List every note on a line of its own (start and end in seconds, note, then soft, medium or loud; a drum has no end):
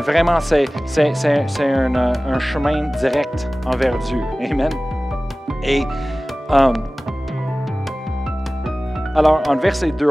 0.00 0.72 D3 medium
0.00 0.73 A3 medium
0.00 0.74 F#4 medium
0.00 0.14 D5 medium
0.00 0.33 E5 medium
0.00 0.13 D6 medium
0.17 0.55 D1 loud
0.17 0.33 C5 medium
0.17 0.33 C6 medium
0.17 cajon slap soft
0.27 cajon slap medium
0.37 0.74 D5 medium
0.37 0.74 D6 medium
0.37 cajon slap soft
0.57 cajon slap soft
0.67 cajon slap loud
0.74 0.95 C2 loud
0.74 2.30 C3 medium
0.74 2.31 G3 medium
0.74 1.05 C5 medium
0.74 1.32 E5 loud
0.74 1.04 C6 loud
0.74 cajon slap soft
0.79 2.32 E4 medium
0.96 1.34 C3 loud
0.96 cajon slap soft
1.06 1.14 B4 medium
1.06 1.14 B5 medium
1.16 1.53 A4 medium
1.16 1.53 A5 medium
1.16 cajon slap soft
1.36 1.55 G2 loud
1.36 2.30 G5 medium
1.55 1.93 C5 medium
1.55 1.93 C6 medium
1.55 cajon slap loud
1.75 1.94 C2 loud
1.75 cajon slap soft
1.95 2.33 C2 loud
1.95 2.32 E5 medium
1.95 2.32 E6 medium
1.95 cajon slap soft
2.15 cajon slap loud
2.24 cajon slap soft
2.32 2.63 B1 loud
2.32 3.30 B2 medium
2.32 3.31 F#3 medium
2.32 2.63 D#5 medium
2.32 2.90 F#5 loud
2.32 2.62 D#6 loud
2.32 cajon slap soft
2.37 3.32 D#4 medium
2.54 cajon slap soft
2.64 3.02 B1 loud
2.64 2.72 E5 medium
2.64 2.71 E6 medium
2.74 3.11 F#5 medium
2.74 3.11 F#6 medium
2.74 cajon slap soft
2.93 3.49 D#5 medium
2.93 cajon slap medium
3.13 3.89 B4 medium
3.13 3.88 B5 medium
3.13 cajon slap loud
3.32 3.90 B1 loud
3.32 3.92 B2 medium
3.32 3.92 F#3 soft
3.32 3.93 D#4 medium
3.32 cajon slap soft
3.53 cajon slap medium
3.63 cajon slap medium
3.72 cajon slap loud
3.77 cajon slap soft
3.82 cajon slap loud
3.87 5.46 E3 medium
3.87 cajon slap soft
3.92 4.11 E1 loud
3.92 5.47 B3 medium
3.92 5.48 G4 medium
3.92 4.21 B4 medium
3.92 4.48 E5 loud
3.92 4.20 B5 loud
3.92 cajon slap soft
4.12 4.31 E1 loud
4.12 cajon slap soft
4.22 4.30 A4 medium
4.22 4.30 A5 medium
4.32 4.69 G4 medium
4.32 4.69 G5 loud
4.32 cajon slap soft
4.51 4.89 E1 loud
4.51 5.46 G5 loud
4.71 5.09 B4 medium
4.71 5.08 B5 medium
4.71 cajon slap loud
4.91 5.10 B1 loud
4.91 cajon slap soft
5.11 5.30 E1 loud
5.11 5.48 D5 medium
5.11 5.48 D6 medium
5.11 cajon slap soft
5.30 cajon slap loud
5.40 cajon slap soft
5.48 5.79 D1 loud
5.48 7.04 D3 medium
5.48 7.05 A3 medium
5.48 5.78 C5 medium
5.48 6.06 F#5 loud
5.48 5.78 C6 loud
5.48 cajon slap soft
5.52 7.06 F#4 medium
5.70 cajon slap soft
5.80 6.01 D1 loud
5.80 5.88 D5 medium
5.80 5.88 D6 medium
5.90 6.27 E5 medium
5.90 6.27 E6 medium
5.90 cajon slap soft
5.99 6.18 A1 loud
6.09 6.65 E5 medium
6.29 6.45 D5 medium
6.29 6.45 D6 medium
6.29 cajon slap loud
6.48 6.87 D1 loud
6.48 6.65 C5 medium
6.48 6.64 C6 medium
6.48 cajon slap soft
6.59 cajon slap medium
6.69 7.06 D5 medium
6.69 7.06 D6 medium
6.69 cajon slap soft
6.88 cajon slap soft
6.98 cajon slap medium
7.06 7.27 C2 loud
7.06 8.62 C3 medium
7.06 8.63 G3 medium
7.06 7.36 C5 medium
7.06 7.63 E5 loud
7.06 7.36 C6 loud
7.06 cajon slap soft
7.10 8.64 E4 medium
7.28 7.66 C3 loud
7.28 cajon slap soft
7.38 7.46 B4 medium
7.38 7.45 B5 medium
7.47 7.85 A4 medium
7.47 7.85 A5 medium
7.47 cajon slap soft
7.67 7.86 G2 loud
7.67 8.62 G5 medium
7.87 8.25 C5 medium
7.87 8.24 C6 medium
7.87 cajon slap loud
8.06 8.26 C2 loud
8.06 cajon slap soft
8.26 8.64 C2 loud
8.26 8.64 E5 medium
8.26 8.63 E6 medium
8.26 cajon slap soft
8.46 cajon slap loud
8.56 cajon slap soft
8.64 8.94 B1 loud
8.64 9.62 B2 medium
8.64 9.63 F#3 medium
8.64 8.94 D#5 medium
8.64 9.22 F#5 loud
8.64 8.94 D#6 loud
8.64 cajon slap soft
8.68 9.64 D#4 medium
8.86 cajon slap soft
8.95 9.33 B1 loud
8.95 9.04 E5 medium
8.95 9.03 E6 medium
9.05 9.43 F#5 medium
9.05 9.43 F#6 medium
9.05 cajon slap soft
9.25 9.81 D#5 medium
9.25 cajon slap medium
9.45 10.01 B4 medium
9.45 10.01 B5 medium
9.45 cajon slap loud
9.63 10.01 B1 loud
9.63 10.01 B2 medium
9.63 10.01 F#3 soft
9.63 10.01 D#4 medium
9.63 cajon slap soft
9.84 cajon slap soft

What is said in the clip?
vraiment c'est, un, un, chemin direct envers Dieu. Amen. Et um, alors, en verset 2,